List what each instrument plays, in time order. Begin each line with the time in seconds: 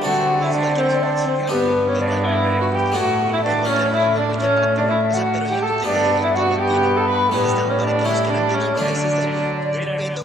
0.02 cello D3, harpsichord C4 D4 A4, trombone C4, viola F#4, recorder F#5
0.06 harpsichord D3
0.42 viola E4, recorder E5
0.53 viola D4, recorder D5
0.78 trombone C4, viola C4, recorder C5
1.02 viola D4, recorder D5 E5
1.27 viola C4, recorder C5
1.48 harpsichord G2 B3 D4 G4, cello G2, viola B3, recorder B4
1.52 trombone B3
1.88 viola C#4, recorder C#5
2.00 viola D4, recorder D5
2.23 viola E4, recorder E5 F#5
2.61 viola F#4, recorder F#5
2.73 viola G4, recorder G5
2.92 harpsichord A3 D4 E4, recorder F#5
2.96 harpsichord A2, cello A2, trombone A3, viola F#4
3.32 viola E4, recorder E5
3.43 viola D4, recorder D5
3.65 harpsichord A3 E4, trombone A3, viola C#4, recorder C#5
3.92 viola E4, recorder E5
4.17 viola D4, recorder D5
4.41 trombone A3, viola C#4, recorder C#5
4.77 viola D4, recorder D5
4.89 viola E4, recorder E5
5.13 viola F#4, recorder F#5
5.50 viola G4, recorder G5
5.61 viola A4, recorder A5
5.83 cello G2, harpsichord G2 B3 G4, trombone B3, viola D4, recorder D5
6.23 viola E4, recorder E5
6.35 viola F#4, recorder F#5
6.59 trombone B3, viola G4, recorder G5
6.97 viola A4, recorder A5
7.09 viola B4, recorder B5
7.31 cello A2, harpsichord A2 A3 E4, trombone G3, viola B3, recorder B4
7.69 viola C#4, recorder C#5
7.81 viola D4, recorder D5
8.04 trombone G3, harpsichord A3 C#4, viola E4, recorder E5
8.30 viola D4, recorder D5
8.54 viola C#4, recorder C#5
8.77 cello D3, harpsichord D3 A3 D4, trombone F#3, viola D4, recorder D5